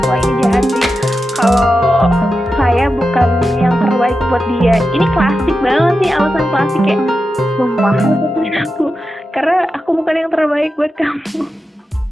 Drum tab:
HH |x-----------x-----------x-----x-----x---x---x---x---x---x---x--x--x--x--x---x---x---x--x--x--x--|------------------------------------------------------------------------------------------------|------------------------------------------------------------------------------------------------|------------------------------------------------------------------------------------------------|
CP |------------------------------------------------x-----------------------------------------------|------------------------------------------------------------------------------------------------|------------------------------------------------------------------------------------------------|------------------------------------------------------------------------------------------------|

HH |------------------------------------------------------------------------------------------------|------------------------------------------------------------------------------------------------|------------------------------------------------------------------------------------------------|
CP |------------------------------------------------------------------------------------------------|------------------------------------------------------------------------------------------------|------------------------------------------------------------------------------------------------|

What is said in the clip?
Wah ini jahat sih. Kalau saya bukan yang terbaik buat dia. Ini klasik banget sih alasan klasik kayak sumpah putusin aku karena aku bukan yang terbaik buat kamu.